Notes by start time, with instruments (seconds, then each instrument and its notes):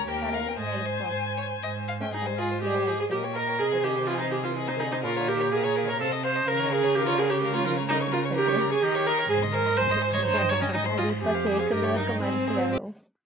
0.07 cello D#2, violin G4 G5, viola A#4
0.21 violin G5
0.33 violin A#4 F5
0.48 violin G5
0.59 cello G#2, viola C5, violin D#5 G#5
0.86 violin C5
1.11 cello G#2, violin C5
1.37 violin C#5
1.63 cello G#2, violin D#5
1.88 violin F5
2.01 viola C#4, violin G5
2.14 cello G#2, viola D#4, violin G#4 D#5
2.25 violin C5 G#5
2.38 viola F4, violin G#4 D#5
2.51 violin C5 G#5
2.62 viola G4, violin G#4 D#5
2.75 violin C5 G#5
2.87 violin G#4 D#5
2.98 viola G#4, violin C5 G#5
3.10 cello A#2, viola G4, violin A#4 D#5
3.23 violin C#5 G5
3.35 viola A#4, violin A#4 D#5
3.47 violin C#5 G5
3.59 cello C3, viola G#4, violin G#4 D#5
3.72 violin C5 G#5
3.84 viola G4, violin G#4 D#5
3.96 violin C5 G#5
4.07 viola F4, violin G#4 D#5
4.19 viola D#4, violin C5 G#5
4.31 viola G4, violin G#4 D#5
4.44 viola F4, violin C5 G#5
4.56 violin G#4 D#5
4.67 viola D#4, violin C5 G#5
4.79 viola D#4, violin G#4 D#5
4.92 viola D#4, violin C5 G#5
5.03 cello A#2, viola F4, violin A#4 F5
5.16 violin C#5 A#5
5.28 viola G4, violin A#4 F5
5.40 violin C#5 A#5
5.52 viola G#4, violin A#4 F5
5.63 violin C#5 A#5
5.75 violin A#4 F5
5.88 viola A#4, violin C#5 A#5
6.00 cello C3, viola A4, violin C5 F5
6.11 violin D#5 A5
6.24 violin C5 F5, viola C5
6.35 violin D#5 A5
6.47 cello C#3, violin A#4 F5, viola A#4
6.59 violin C#5 A#5
6.71 viola G#4, violin A#4 F5
6.83 violin C#5 A#5
6.95 viola G4, violin A#4 F5
7.06 viola F4, violin C#5 A#5
7.18 viola G#4, violin A#4 F5
7.29 viola G4, violin C#5 A#5
7.41 violin A#4 F5
7.53 viola F4, violin C#5 A#5
7.64 viola F4, violin A#4 F5
7.77 violin C#5 A#5
7.88 viola D#4, violin A#4 A#5
8.00 violin C#5 C#6
8.12 viola F4, violin A#4 A#5
8.24 violin C#5 C#6
8.36 viola G4, violin A#4 A#5
8.48 violin C#5 C#6
8.59 violin A#4 A#5
8.70 viola G#4, violin C#5 C#6
8.83 cello D#3, viola G4, violin D#5 A#5
8.95 violin C#5 G5
9.07 viola A#4, violin D#5 A#5
9.19 violin C#5 G5
9.30 cello G#2, viola G#4, violin C5 G#5
9.42 violin D#5 C6
9.53 viola A#4, violin C5 G#5
9.65 violin D#5 C6
9.77 viola C5, violin C5 G#5
9.89 violin D#5 C6
10.01 violin C5 G#5
10.13 viola C#5, violin D#5 C6
10.25 cello G2, viola C5, violin C#5 A#5
10.38 violin D#5 G5
10.49 viola C#5, violin C#5 A#5
10.62 viola C#4, violin D#5 G5
10.73 cello G#2, viola D#4, violin D#5 G#5
10.85 violin C5 C6
10.98 viola F4, violin D#5 G#5
11.09 violin C5 C6
11.22 cello F2, viola G4, violin G#4 G#5
11.34 violin C5 F5
11.46 violin G#4 G#5
11.59 viola G#4, violin C5 F5
11.71 cello G2, viola G4, violin A#4 D#5
11.84 violin C#5 G5
11.96 viola D#4, violin A#4 D#5
12.08 violin C#5 G5
12.20 cello G#2, viola C4, violin G#4 D#5
12.34 violin C5 G#5
12.47 violin G#4 D#5
12.60 violin C5 G#5
12.73 violin G4 D#5